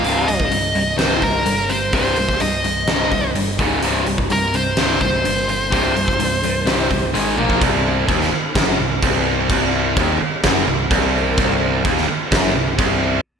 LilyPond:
<<
  \new Staff \with { instrumentName = "Lead electric guitar" } { \time 4/4 \key c \minor \tempo 4 = 127 f''8 ees''4. c''8 bes'4 c''8 | c''4 ees''2 r4 | r4 bes'8 c''4 c''4.~ | c''2. r4 |
r1 | r1 | r1 | }
  \new Staff \with { instrumentName = "Distorted electric guitar" } { \clef bass \time 4/4 \key c \minor <c, g, c>8 <c, g,>8 <c, g,>8 <c, g,>8 <c, g, c>8 <c, g,>8 <c, g,>8 <c, g,>8 | <c, g, c>8 <c, g,>8 <c, g,>8 <c, g,>8 <c, g, c>8 <c, g,>8 <c, g,>8 <des, aes, des>8 | <c, g, c>8 <c, g,>8 <c, g,>8 <c, g,>8 <c, g, c>8 <c, g,>8 <c, g,>8 <c, g,>8 | <c, g, c>8 <c, g,>8 <c, g,>8 <c, g,>8 <c, g, c>8 <c, g,>8 <aes, ees aes>8 <bes, f bes>8 |
c,4 ees,8 r8 fis,8 c,8 c,4 | c,4 ees,8 r8 fis,8 c,8 c,4 | c,4 ees,8 r8 fis,8 c,8 c,4 | }
  \new Staff \with { instrumentName = "Overdriven electric guitar" } { \clef bass \time 4/4 \key c \minor <c, g, c>8 <c, g,>8 <c, g,>8 <c, g,>8 <c, g, c>8 <c, g,>8 <c, g,>8 <c, g,>8 | <c, g, c>8 <c, g,>8 <c, g,>8 <c, g,>8 <c, g, c>8 <c, g,>8 <c, g,>8 <des, aes, des>8 | <c, g, c>8 <c, g,>8 <c, g,>8 <c, g,>8 <c, g, c>8 <c, g,>8 <c, g,>8 <c, g,>8 | <c, g, c>8 <c, g,>8 <c, g,>8 <c, g,>8 <c, g, c>8 <c, g,>8 <aes, ees aes>8 <bes, f bes>8 |
c,4 ees,8 r8 fis,8 c,8 c,4 | c,4 ees,8 r8 fis,8 c,8 c,4 | c,4 ees,8 r8 fis,8 c,8 c,4 | }
  \new Staff \with { instrumentName = "Picked electric bass" } { \clef bass \time 4/4 \key c \minor c,,8 c,,8 c,,4 c,,8 c,,8 g,,4 | c,,8 c,,8 c,,4 c,,8 c,,8 g,,8 des,,8 | c,,8 c,,8 c,,4 c,,8 c,,8 g,,4 | c,,8 c,,8 c,,4 c,,8 c,,8 aes,,8 bes,,8 |
c,,4 ees,,8 r8 fis,,8 c,,8 c,,4 | c,,4 ees,,8 r8 fis,,8 c,,8 c,,4 | c,,4 ees,,8 r8 fis,,8 c,,8 c,,4 | }
  \new DrumStaff \with { instrumentName = "Drums" } \drummode { \time 4/4 hho8 hho16 bd16 hho8 hho8 <hho sn>8 <hho bd>8 hho8 hho8 | <hho bd>8 hho16 <bd sn>16 hho8 hho8 <hho sn>8 <hho bd>8 hho8 <hho bd>8 | hho8 hho16 bd16 hho8 hho8 <hho sn>8 <hho bd>8 hho8 hho8 | <hho bd>8 hho16 bd16 hho8 hho8 <hho sn>8 <hho bd>8 hho8 tommh16 bd16 |
<cymc bd>4 <cymc bd>16 sn8. <cymc bd sn>4 <cymc bd>4 | <cymc bd>4 <cymc bd>4 <cymc bd sn>4 <cymc bd>4 | <cymc bd>4 <cymc bd>16 sn8. <cymc bd sn>4 <cymc bd>4 | }
>>